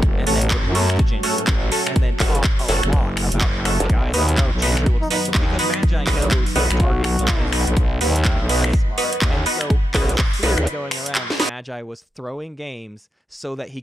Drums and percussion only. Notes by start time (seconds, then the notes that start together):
0.02 kick, closed hi-hat
0.27 open hi-hat
0.41 closed hi-hat
0.51 kick, clap, closed hi-hat
0.75 open hi-hat
0.90 finger snap
0.99 kick, closed hi-hat
1.23 open hi-hat
1.38 closed hi-hat
1.47 kick, clap, closed hi-hat
1.72 open hi-hat
1.87 finger snap, closed hi-hat
1.96 kick, closed hi-hat
2.20 kick, clap, open hi-hat
2.35 closed hi-hat
2.44 kick, clap, closed hi-hat
2.59 open hi-hat
2.68 open hi-hat
2.83 finger snap
2.93 kick, closed hi-hat
3.17 finger snap, open hi-hat
3.32 closed hi-hat
3.41 kick, clap, closed hi-hat
3.65 finger snap, open hi-hat
3.80 closed hi-hat
3.90 kick, closed hi-hat
4.14 open hi-hat
4.29 closed hi-hat
4.38 kick, clap, closed hi-hat
4.62 open hi-hat
4.77 finger snap, closed hi-hat
4.86 kick, closed hi-hat
5.10 open hi-hat
5.25 closed hi-hat
5.34 kick, clap, closed hi-hat
5.59 open hi-hat
5.74 finger snap, closed hi-hat
5.83 kick, closed hi-hat
6.07 kick, clap, open hi-hat
6.22 closed hi-hat
6.31 kick, clap, closed hi-hat
6.46 open hi-hat
6.56 open hi-hat
6.71 finger snap, closed hi-hat
6.80 kick, closed hi-hat
7.04 finger snap, open hi-hat
7.19 closed hi-hat
7.28 kick, clap, closed hi-hat
7.53 finger snap, open hi-hat
7.67 closed hi-hat
7.77 kick, closed hi-hat
8.01 open hi-hat
8.16 closed hi-hat
8.25 kick, clap, closed hi-hat
8.49 open hi-hat
8.64 finger snap, closed hi-hat
8.73 kick, closed hi-hat
8.98 open hi-hat
9.13 closed hi-hat
9.22 kick, clap, closed hi-hat
9.46 open hi-hat
9.61 finger snap
9.70 kick, closed hi-hat
9.94 kick, clap, open hi-hat
10.09 closed hi-hat
10.18 kick, clap, closed hi-hat
10.33 open hi-hat
10.43 open hi-hat
10.58 finger snap, closed hi-hat
10.67 closed hi-hat
10.91 finger snap, open hi-hat
11.06 closed hi-hat
11.15 clap, closed hi-hat
11.30 snare
11.40 snare, open hi-hat